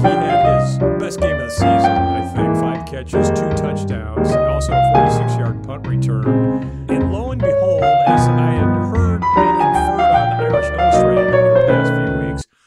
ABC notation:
X:1
M:4/4
L:1/8
Q:"Swing" 1/4=154
K:Fm
V:1 name="Upright piano"
g f e z3 =d2 | f g2 z4 z | z6 e2 | f a2 z4 z |
z6 d2 | f a2 z4 _c' | b a g f g B =d f | e =d _d c =B3 z |]
V:2 name="Upright piano" clef=bass
[F,G,=D] z3 [F,G,D] z3 | [F,B,D]3 z [=E,^G,^A,] z3 | [E,G,A,B,]3 z2 [E,G,A,B,] z2 | z [E,G,A,B,] z6 |
[D,A,C] z2 [D,A,C] z4 | z [E,F,_C]3 [E,F,C] z3 | [F,G,=D]8 | [_G,B,E]3 z [^D,=A,^C]3 z |]
V:3 name="Upright bass" clef=bass
E,,2 C,,2 =D,, z E,,2 | G,,2 F,,2 ^G,, z ^D,,2 | F,, z G,,2 E,,2 D,,2 | C,,2 B,,,2 A,,,2 C,,2 |
B,,, z D,, z (3F,, D,, B,,, A,,2 | D,2 _C,2 G,,2 F,, z | E,,2 =D,,2 B,,,2 D,,2 | C,, z B,,,2 =B,,,2 ^C,,2 |]